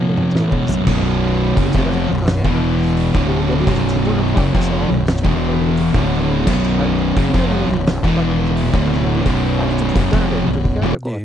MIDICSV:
0, 0, Header, 1, 5, 480
1, 0, Start_track
1, 0, Key_signature, 2, "minor"
1, 0, Tempo, 699301
1, 600, Time_signature, 4, 2, 24, 8
1, 7515, End_track
2, 0, Start_track
2, 0, Title_t, "Tonewheel organ"
2, 0, Program_c, 0, 16
2, 0, Note_on_c, 0, 59, 64
2, 0, Note_on_c, 0, 73, 74
2, 0, Note_on_c, 0, 78, 70
2, 571, Note_off_c, 0, 59, 0
2, 573, Note_off_c, 0, 78, 0
2, 577, Note_off_c, 0, 73, 0
2, 592, Note_on_c, 0, 59, 63
2, 595, Note_on_c, 0, 78, 59
2, 596, Note_on_c, 0, 73, 75
2, 1667, Note_off_c, 0, 73, 0
2, 1685, Note_on_c, 0, 52, 69
2, 2146, Note_on_c, 0, 73, 74
2, 2158, Note_off_c, 0, 52, 0
2, 3579, Note_off_c, 0, 73, 0
2, 3596, Note_on_c, 0, 52, 70
2, 4051, Note_off_c, 0, 78, 0
2, 4074, Note_off_c, 0, 52, 0
2, 4085, Note_on_c, 0, 73, 78
2, 4085, Note_on_c, 0, 78, 64
2, 5488, Note_off_c, 0, 59, 0
2, 5506, Note_off_c, 0, 78, 0
2, 5508, Note_off_c, 0, 73, 0
2, 5513, Note_on_c, 0, 52, 69
2, 5514, Note_on_c, 0, 78, 73
2, 5517, Note_on_c, 0, 59, 64
2, 5984, Note_off_c, 0, 59, 0
2, 5991, Note_off_c, 0, 52, 0
2, 5993, Note_on_c, 0, 59, 68
2, 5994, Note_on_c, 0, 73, 72
2, 7515, Note_off_c, 0, 59, 0
2, 7515, Note_off_c, 0, 73, 0
2, 7515, Note_off_c, 0, 78, 0
2, 7515, End_track
3, 0, Start_track
3, 0, Title_t, "Distorted electric guitar"
3, 0, Program_c, 1, 30
3, 0, Note_on_c, 1, 41, 82
3, 0, Note_on_c, 1, 48, 90
3, 0, Note_on_c, 1, 53, 100
3, 228, Note_off_c, 1, 41, 0
3, 231, Note_off_c, 1, 48, 0
3, 232, Note_off_c, 1, 53, 0
3, 235, Note_on_c, 1, 45, 98
3, 240, Note_on_c, 1, 52, 102
3, 350, Note_off_c, 1, 45, 0
3, 352, Note_off_c, 1, 52, 0
3, 354, Note_on_c, 1, 40, 88
3, 360, Note_on_c, 1, 47, 95
3, 469, Note_off_c, 1, 40, 0
3, 473, Note_off_c, 1, 47, 0
3, 480, Note_on_c, 1, 35, 79
3, 485, Note_on_c, 1, 42, 91
3, 593, Note_off_c, 1, 35, 0
3, 595, Note_off_c, 1, 42, 0
3, 602, Note_on_c, 1, 35, 100
3, 605, Note_on_c, 1, 42, 111
3, 607, Note_on_c, 1, 47, 116
3, 1069, Note_off_c, 1, 42, 0
3, 1074, Note_off_c, 1, 35, 0
3, 1076, Note_off_c, 1, 47, 0
3, 1077, Note_on_c, 1, 42, 91
3, 1084, Note_on_c, 1, 49, 106
3, 1190, Note_off_c, 1, 42, 0
3, 1192, Note_on_c, 1, 41, 93
3, 1195, Note_off_c, 1, 49, 0
3, 1198, Note_on_c, 1, 48, 100
3, 1201, Note_on_c, 1, 53, 103
3, 1429, Note_off_c, 1, 41, 0
3, 1432, Note_off_c, 1, 48, 0
3, 1434, Note_off_c, 1, 53, 0
3, 1438, Note_on_c, 1, 35, 67
3, 1439, Note_on_c, 1, 42, 83
3, 1631, Note_off_c, 1, 35, 0
3, 1632, Note_off_c, 1, 42, 0
3, 1678, Note_on_c, 1, 40, 90
3, 1685, Note_on_c, 1, 47, 88
3, 1688, Note_on_c, 1, 52, 92
3, 2152, Note_off_c, 1, 40, 0
3, 2156, Note_off_c, 1, 47, 0
3, 2157, Note_off_c, 1, 52, 0
3, 2159, Note_on_c, 1, 38, 99
3, 2160, Note_on_c, 1, 45, 104
3, 2164, Note_on_c, 1, 50, 106
3, 2512, Note_off_c, 1, 38, 0
3, 2513, Note_off_c, 1, 45, 0
3, 2515, Note_off_c, 1, 50, 0
3, 2515, Note_on_c, 1, 35, 105
3, 2518, Note_on_c, 1, 42, 108
3, 2520, Note_on_c, 1, 47, 109
3, 2987, Note_off_c, 1, 42, 0
3, 2990, Note_off_c, 1, 35, 0
3, 2993, Note_off_c, 1, 47, 0
3, 2995, Note_on_c, 1, 42, 102
3, 3000, Note_on_c, 1, 49, 116
3, 3108, Note_off_c, 1, 42, 0
3, 3111, Note_on_c, 1, 41, 94
3, 3113, Note_off_c, 1, 49, 0
3, 3115, Note_on_c, 1, 48, 101
3, 3117, Note_on_c, 1, 53, 100
3, 3349, Note_off_c, 1, 41, 0
3, 3351, Note_off_c, 1, 48, 0
3, 3351, Note_off_c, 1, 53, 0
3, 3355, Note_on_c, 1, 35, 72
3, 3361, Note_on_c, 1, 42, 77
3, 3550, Note_off_c, 1, 35, 0
3, 3552, Note_off_c, 1, 42, 0
3, 3590, Note_on_c, 1, 40, 93
3, 3595, Note_on_c, 1, 47, 85
3, 3598, Note_on_c, 1, 52, 95
3, 4066, Note_off_c, 1, 40, 0
3, 4069, Note_on_c, 1, 38, 98
3, 4071, Note_off_c, 1, 47, 0
3, 4072, Note_off_c, 1, 52, 0
3, 4075, Note_on_c, 1, 45, 105
3, 4078, Note_on_c, 1, 50, 110
3, 4427, Note_off_c, 1, 38, 0
3, 4430, Note_off_c, 1, 45, 0
3, 4432, Note_off_c, 1, 50, 0
3, 4434, Note_on_c, 1, 35, 90
3, 4437, Note_on_c, 1, 42, 104
3, 4439, Note_on_c, 1, 47, 108
3, 4904, Note_off_c, 1, 42, 0
3, 4909, Note_off_c, 1, 35, 0
3, 4912, Note_off_c, 1, 47, 0
3, 4912, Note_on_c, 1, 42, 99
3, 4916, Note_on_c, 1, 49, 98
3, 5029, Note_off_c, 1, 42, 0
3, 5031, Note_off_c, 1, 49, 0
3, 5035, Note_on_c, 1, 41, 85
3, 5037, Note_on_c, 1, 48, 98
3, 5039, Note_on_c, 1, 53, 102
3, 5270, Note_off_c, 1, 41, 0
3, 5271, Note_off_c, 1, 48, 0
3, 5272, Note_off_c, 1, 53, 0
3, 5274, Note_on_c, 1, 35, 74
3, 5277, Note_on_c, 1, 42, 73
3, 5469, Note_off_c, 1, 35, 0
3, 5470, Note_off_c, 1, 42, 0
3, 5512, Note_on_c, 1, 40, 93
3, 5514, Note_on_c, 1, 47, 94
3, 5520, Note_on_c, 1, 52, 96
3, 5988, Note_off_c, 1, 40, 0
3, 5989, Note_off_c, 1, 47, 0
3, 5992, Note_on_c, 1, 38, 95
3, 5993, Note_off_c, 1, 52, 0
3, 5996, Note_on_c, 1, 45, 105
3, 5998, Note_on_c, 1, 50, 114
3, 6348, Note_off_c, 1, 38, 0
3, 6350, Note_off_c, 1, 45, 0
3, 6351, Note_off_c, 1, 50, 0
3, 6351, Note_on_c, 1, 35, 98
3, 6356, Note_on_c, 1, 42, 106
3, 6358, Note_on_c, 1, 47, 114
3, 6818, Note_off_c, 1, 42, 0
3, 6824, Note_off_c, 1, 35, 0
3, 6826, Note_on_c, 1, 42, 94
3, 6830, Note_off_c, 1, 47, 0
3, 6832, Note_on_c, 1, 49, 100
3, 6945, Note_off_c, 1, 42, 0
3, 6947, Note_off_c, 1, 49, 0
3, 6948, Note_on_c, 1, 41, 91
3, 6954, Note_on_c, 1, 48, 92
3, 6956, Note_on_c, 1, 53, 105
3, 7185, Note_off_c, 1, 41, 0
3, 7188, Note_off_c, 1, 48, 0
3, 7189, Note_off_c, 1, 53, 0
3, 7196, Note_on_c, 1, 35, 66
3, 7200, Note_on_c, 1, 42, 75
3, 7388, Note_off_c, 1, 35, 0
3, 7390, Note_off_c, 1, 42, 0
3, 7424, Note_on_c, 1, 40, 85
3, 7430, Note_on_c, 1, 47, 92
3, 7432, Note_on_c, 1, 52, 102
3, 7515, Note_off_c, 1, 40, 0
3, 7515, Note_off_c, 1, 47, 0
3, 7515, Note_off_c, 1, 52, 0
3, 7515, End_track
4, 0, Start_track
4, 0, Title_t, "Fingered electric bass"
4, 0, Program_c, 2, 33
4, 597, Note_on_c, 2, 23, 85
4, 1051, Note_off_c, 2, 23, 0
4, 1079, Note_on_c, 2, 30, 96
4, 1191, Note_off_c, 2, 30, 0
4, 1199, Note_on_c, 2, 29, 97
4, 1423, Note_off_c, 2, 29, 0
4, 1445, Note_on_c, 2, 23, 80
4, 1666, Note_off_c, 2, 23, 0
4, 1678, Note_on_c, 2, 28, 99
4, 2132, Note_off_c, 2, 28, 0
4, 2161, Note_on_c, 2, 26, 106
4, 2496, Note_off_c, 2, 26, 0
4, 2520, Note_on_c, 2, 23, 91
4, 2973, Note_off_c, 2, 23, 0
4, 3002, Note_on_c, 2, 30, 95
4, 3113, Note_off_c, 2, 30, 0
4, 3123, Note_on_c, 2, 29, 99
4, 3345, Note_off_c, 2, 29, 0
4, 3360, Note_on_c, 2, 23, 84
4, 3583, Note_off_c, 2, 23, 0
4, 3604, Note_on_c, 2, 28, 97
4, 4055, Note_off_c, 2, 28, 0
4, 4081, Note_on_c, 2, 26, 101
4, 4416, Note_off_c, 2, 26, 0
4, 4441, Note_on_c, 2, 23, 94
4, 4893, Note_off_c, 2, 23, 0
4, 4919, Note_on_c, 2, 30, 93
4, 5031, Note_off_c, 2, 30, 0
4, 5042, Note_on_c, 2, 29, 97
4, 5264, Note_off_c, 2, 29, 0
4, 5279, Note_on_c, 2, 23, 83
4, 5502, Note_off_c, 2, 23, 0
4, 5520, Note_on_c, 2, 28, 95
4, 5972, Note_off_c, 2, 28, 0
4, 5999, Note_on_c, 2, 26, 98
4, 6333, Note_off_c, 2, 26, 0
4, 6355, Note_on_c, 2, 23, 93
4, 6809, Note_off_c, 2, 23, 0
4, 6834, Note_on_c, 2, 30, 97
4, 6947, Note_off_c, 2, 30, 0
4, 6953, Note_on_c, 2, 29, 90
4, 7178, Note_off_c, 2, 29, 0
4, 7191, Note_on_c, 2, 23, 78
4, 7416, Note_off_c, 2, 23, 0
4, 7429, Note_on_c, 2, 28, 96
4, 7515, Note_off_c, 2, 28, 0
4, 7515, End_track
5, 0, Start_track
5, 0, Title_t, "Drums"
5, 118, Note_on_c, 9, 48, 64
5, 187, Note_off_c, 9, 48, 0
5, 243, Note_on_c, 9, 38, 62
5, 312, Note_off_c, 9, 38, 0
5, 358, Note_on_c, 9, 36, 86
5, 427, Note_off_c, 9, 36, 0
5, 475, Note_on_c, 9, 43, 88
5, 543, Note_off_c, 9, 43, 0
5, 595, Note_on_c, 9, 49, 117
5, 597, Note_on_c, 9, 36, 112
5, 664, Note_off_c, 9, 49, 0
5, 665, Note_off_c, 9, 36, 0
5, 1078, Note_on_c, 9, 36, 113
5, 1078, Note_on_c, 9, 46, 63
5, 1147, Note_off_c, 9, 36, 0
5, 1147, Note_off_c, 9, 46, 0
5, 1198, Note_on_c, 9, 36, 107
5, 1267, Note_off_c, 9, 36, 0
5, 1557, Note_on_c, 9, 46, 56
5, 1564, Note_on_c, 9, 38, 107
5, 1625, Note_off_c, 9, 46, 0
5, 1632, Note_off_c, 9, 38, 0
5, 1678, Note_on_c, 9, 36, 113
5, 1747, Note_off_c, 9, 36, 0
5, 2036, Note_on_c, 9, 46, 61
5, 2105, Note_off_c, 9, 46, 0
5, 2160, Note_on_c, 9, 36, 105
5, 2228, Note_off_c, 9, 36, 0
5, 2520, Note_on_c, 9, 36, 109
5, 2521, Note_on_c, 9, 46, 62
5, 2589, Note_off_c, 9, 36, 0
5, 2590, Note_off_c, 9, 46, 0
5, 3000, Note_on_c, 9, 46, 69
5, 3001, Note_on_c, 9, 36, 111
5, 3069, Note_off_c, 9, 36, 0
5, 3069, Note_off_c, 9, 46, 0
5, 3121, Note_on_c, 9, 36, 109
5, 3190, Note_off_c, 9, 36, 0
5, 3482, Note_on_c, 9, 46, 58
5, 3489, Note_on_c, 9, 38, 108
5, 3551, Note_off_c, 9, 46, 0
5, 3557, Note_off_c, 9, 38, 0
5, 3601, Note_on_c, 9, 36, 111
5, 3670, Note_off_c, 9, 36, 0
5, 3962, Note_on_c, 9, 46, 69
5, 4031, Note_off_c, 9, 46, 0
5, 4080, Note_on_c, 9, 36, 111
5, 4149, Note_off_c, 9, 36, 0
5, 4441, Note_on_c, 9, 36, 113
5, 4442, Note_on_c, 9, 57, 108
5, 4510, Note_off_c, 9, 36, 0
5, 4510, Note_off_c, 9, 57, 0
5, 4918, Note_on_c, 9, 46, 68
5, 4919, Note_on_c, 9, 36, 115
5, 4987, Note_off_c, 9, 46, 0
5, 4988, Note_off_c, 9, 36, 0
5, 5040, Note_on_c, 9, 36, 114
5, 5109, Note_off_c, 9, 36, 0
5, 5398, Note_on_c, 9, 46, 58
5, 5405, Note_on_c, 9, 38, 106
5, 5467, Note_off_c, 9, 46, 0
5, 5474, Note_off_c, 9, 38, 0
5, 5519, Note_on_c, 9, 36, 107
5, 5587, Note_off_c, 9, 36, 0
5, 5881, Note_on_c, 9, 46, 64
5, 5949, Note_off_c, 9, 46, 0
5, 5997, Note_on_c, 9, 36, 108
5, 6065, Note_off_c, 9, 36, 0
5, 6126, Note_on_c, 9, 38, 36
5, 6195, Note_off_c, 9, 38, 0
5, 6353, Note_on_c, 9, 46, 62
5, 6355, Note_on_c, 9, 36, 113
5, 6422, Note_off_c, 9, 46, 0
5, 6424, Note_off_c, 9, 36, 0
5, 6834, Note_on_c, 9, 36, 115
5, 6834, Note_on_c, 9, 46, 66
5, 6902, Note_off_c, 9, 46, 0
5, 6903, Note_off_c, 9, 36, 0
5, 6954, Note_on_c, 9, 36, 116
5, 7022, Note_off_c, 9, 36, 0
5, 7312, Note_on_c, 9, 36, 62
5, 7381, Note_off_c, 9, 36, 0
5, 7515, End_track
0, 0, End_of_file